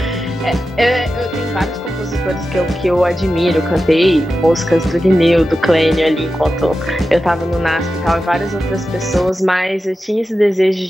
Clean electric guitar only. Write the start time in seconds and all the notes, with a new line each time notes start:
0.00 C4 G4 B4
0.15 muted clean electric guitar stroke
0.27 muted clean electric guitar stroke
0.40 C4 G4 B4
0.53 muted clean electric guitar stroke
0.67 muted clean electric guitar stroke
0.80 D4 G4 A4
0.93 muted clean electric guitar stroke
1.06 muted clean electric guitar stroke
1.20 muted clean electric guitar stroke
1.33 D4 G4 A4
1.47 D4 G4 A4
1.73 muted clean electric guitar stroke
1.86 D4 G4 A4
2.01 muted clean electric guitar stroke
2.12 D4 E4 B4
2.27 muted clean electric guitar stroke
2.40 muted clean electric guitar stroke
2.54 D4 E4 B4
2.67 muted clean electric guitar stroke
2.81 muted clean electric guitar stroke
3.08 muted clean electric guitar stroke
3.36 muted clean electric guitar stroke
3.48 D4 G4 A4
3.63 muted clean electric guitar stroke
3.75 muted clean electric guitar stroke
3.89 muted clean electric guitar stroke
4.02 D4 G4 A4
4.16 D4 G4 A4
4.29 C4 G4 B4
4.44 muted clean electric guitar stroke
4.57 muted clean electric guitar stroke
4.70 C4 G4 B4
4.83 muted clean electric guitar stroke
4.97 muted clean electric guitar stroke
5.10 D4 G4 A4
5.24 muted clean electric guitar stroke
5.37 muted clean electric guitar stroke
5.51 muted clean electric guitar stroke
5.63 D4 G4 A4
5.78 D4 G4 A4
6.05 muted clean electric guitar stroke
6.17 D4 G4 A4
6.32 muted clean electric guitar stroke
6.45 D4 E4 B4
6.60 muted clean electric guitar stroke
6.72 muted clean electric guitar stroke
6.87 D4 E4 B4
7.00 muted clean electric guitar stroke
7.14 muted clean electric guitar stroke
7.40 muted clean electric guitar stroke
7.67 muted clean electric guitar stroke
7.79 D4 G4 A4
7.94 muted clean electric guitar stroke
8.06 muted clean electric guitar stroke
8.22 muted clean electric guitar stroke
8.34 D4 G4 A4
8.48 D4 G4 A4
8.60 C4 G4 B4
8.73 muted clean electric guitar stroke
8.88 muted clean electric guitar stroke
9.02 C4 G4 B4
9.15 muted clean electric guitar stroke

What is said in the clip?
É, eu tenho vários compositores que eu, que eu admiro. Cantei músicas do Lineu, do Clênio ali enquanto eu estava no NASP e tal, e várias outras pessoas, mas eu tinha esse desejo